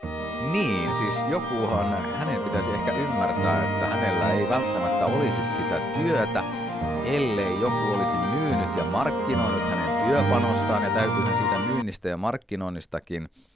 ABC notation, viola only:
X:1
M:6/8
L:1/16
Q:3/8=71
K:Eb
V:1 name="Viola"
E, G, B, E B, G, E, G, B, E B, G, | F, A, B, D B, A, F, A, B, D B, A, | E, G, B, E B, G, E, A, C E C A, | E, G, B, E B, G, D, F, B, D B, F, |
E, G, B, E B, G, E, G, B, E B, G, | F, A, B, D B, A, F, A, B, D B, A, | E, G, B, E B, G, F, B, D F D B, |]